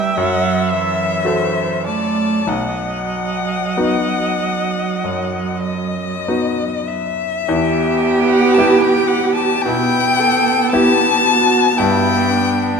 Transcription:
0.00 0.20 C2 medium
0.00 0.17 G3 medium
0.00 0.14 G4 soft
0.00 0.14 B4 medium
0.00 1.27 E5 medium
0.00 0.19 G5 medium
0.17 1.23 F#2 medium
0.17 0.74 F#3 medium
0.17 0.73 F#5 medium
0.71 1.89 E3 medium
0.71 1.86 E5 medium
1.25 2.44 F#4 soft
1.25 2.45 A4 soft
1.25 1.86 C5 medium
1.87 2.53 A3 medium
1.87 2.50 D5 medium
1.87 2.50 A5 medium
2.47 3.72 B1 soft
2.47 6.90 D#5 medium
2.47 5.62 F#5 medium
2.51 6.91 F#3 medium
3.77 5.01 B3 soft
3.77 5.01 D#4 soft
3.77 5.01 F#4 soft
5.04 7.02 F#2 soft
5.63 6.89 D#5 medium
6.28 7.45 B3 soft
6.28 7.45 D#4 soft
6.28 7.46 F#4 soft
6.88 8.29 E5 medium
7.48 8.54 E2 medium
7.48 9.61 B3 medium
7.48 9.68 G4 medium
8.28 8.56 F#5 medium
8.54 9.61 B3 medium
8.54 8.83 A5 medium
8.58 9.62 E4 soft
8.58 9.62 G4 medium
8.81 9.09 G5 medium
9.08 9.34 F#5 medium
9.35 9.63 A5 medium
9.62 11.36 B2 medium
9.62 11.73 B3 medium
9.62 10.71 G5 loud
9.66 10.21 E4 medium
10.19 10.75 A4 medium
10.70 11.74 B3 soft
10.70 11.74 E4 medium
10.70 11.28 G4 medium
10.70 11.74 G4 medium
10.70 11.79 A5 loud
11.26 11.78 F#4 medium
11.77 12.78 G2 medium
11.77 12.77 B3 medium
11.77 12.31 E4 medium
11.77 12.79 G5 loud
12.30 12.79 D4 medium

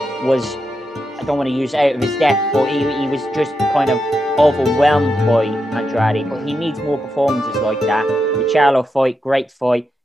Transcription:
0.00 0.41 G3 soft
0.00 0.42 A#4 loud
0.42 1.16 D2 medium
0.42 1.73 F4 medium
0.95 2.52 D4 soft
1.22 1.95 D2 medium
1.74 2.01 F4 soft
2.00 2.74 D2 medium
2.00 2.27 F4 loud
2.29 2.54 G4 loud
2.53 2.80 D4 medium
2.53 3.59 A4 medium
2.80 3.54 D2 medium
2.80 3.32 D4 soft
3.35 3.57 D4 medium
3.59 4.33 D2 medium
3.59 3.85 G4 loud
3.87 4.12 A4 loud
4.12 5.15 D4 soft
4.12 4.37 G4 medium
4.37 4.90 F2 medium
4.37 4.64 F4 medium
4.65 6.76 A4 loud
4.91 5.18 G2 medium
5.17 5.91 A2 medium
5.17 6.74 A3 medium
5.17 5.70 C#4 medium
5.72 6.48 C#4 medium
5.97 6.71 A2 medium
6.49 6.73 C#4 soft
6.77 7.50 D2 medium
6.77 7.28 C5 soft
7.28 8.08 D4 soft
7.28 7.54 D5 medium
7.54 8.30 D2 medium
7.54 8.60 C5 medium
7.81 8.70 A4 medium
8.08 8.34 D4 soft
8.34 8.70 D2 medium
8.34 8.70 D4 soft

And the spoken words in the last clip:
was, I don't want to use out of his depth, but he, he was just kind of overwhelmed by Andrade. But mm. he needs more performances like that. The Charlo fight, great fight.